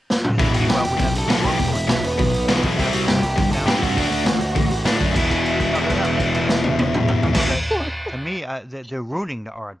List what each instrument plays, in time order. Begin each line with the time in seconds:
0.10 snare
0.24 mid tom
0.38 picked electric bass E1, distorted electric guitar E2 B2 E3, lead electric guitar E4 E5, kick, open hi-hat
0.54 picked electric bass E1, lead electric guitar F#4 F#5, open hi-hat
0.69 picked electric bass B1, distorted electric guitar E2 B2, lead electric guitar G4 G5, snare, open hi-hat
0.83 picked electric bass E1, lead electric guitar G4 G5, open hi-hat
0.97 picked electric bass B1, distorted electric guitar E2 B2, kick, open hi-hat
1.15 lead electric guitar A4 A5, open hi-hat
1.28 picked electric bass B1, distorted electric guitar E2 B2 E3, lead electric guitar A4 A5, snare, open hi-hat
1.44 picked electric bass B1, lead electric guitar G4 G5, kick, open hi-hat
1.58 picked electric bass E1, distorted electric guitar E2 B2, kick, open hi-hat
1.73 picked electric bass E1, lead electric guitar E4 E5, open hi-hat
1.87 picked electric bass B1, distorted electric guitar E2 B2, lead electric guitar E4 E5, snare, open hi-hat
2.04 picked electric bass E1, lead electric guitar B3 B4, open hi-hat
2.18 picked electric bass B1, distorted electric guitar E2 B2, kick, open hi-hat
2.34 open hi-hat
2.48 picked electric bass B1, distorted electric guitar E2 B2 E3, snare, open hi-hat
2.63 picked electric bass B1, kick, open hi-hat
2.77 picked electric bass C2, distorted electric guitar C3 G3 C4, lead electric guitar E4 E5, kick, open hi-hat
2.93 picked electric bass C2, lead electric guitar F#4 F#5, open hi-hat
3.07 picked electric bass G1, distorted electric guitar C3 G3, lead electric guitar G4 G5, snare, open hi-hat
3.22 picked electric bass C2, lead electric guitar G4 G5, open hi-hat
3.36 picked electric bass G1, distorted electric guitar C3 G3, kick, open hi-hat
3.52 lead electric guitar A4 A5, open hi-hat
3.64 picked electric bass G2, distorted electric guitar C3 G3 C4, lead electric guitar G4 G5, snare, open hi-hat
3.81 picked electric bass G2, lead electric guitar F#4 F#5, kick, open hi-hat
3.96 picked electric bass D2, distorted electric guitar D3 A3 D4, kick, open hi-hat
4.10 picked electric bass D2, open hi-hat
4.25 picked electric bass A1, distorted electric guitar D3 A3, snare, open hi-hat
4.41 picked electric bass D2, open hi-hat
4.55 picked electric bass A1, distorted electric guitar D3 A3, kick, open hi-hat
4.71 open hi-hat
4.84 picked electric bass A2, distorted electric guitar D3 A3 D4, snare, open hi-hat
5.01 picked electric bass F#2, kick, open hi-hat
5.13 picked electric bass E1, distorted electric guitar E2 B2, lead electric guitar E5, kick, crash
5.19 distorted electric guitar E3
5.30 kick, crash
5.46 crash
5.60 kick, crash
5.75 crash
5.90 kick, crash
6.04 crash
6.20 kick, crash
6.34 crash
6.49 snare
6.64 high tom
6.79 high tom
6.94 mid tom
7.08 mid tom
7.23 floor tom
7.33 picked electric bass E1, distorted electric guitar E2 B2, lead electric guitar E5, kick, snare, crash
7.38 distorted electric guitar E3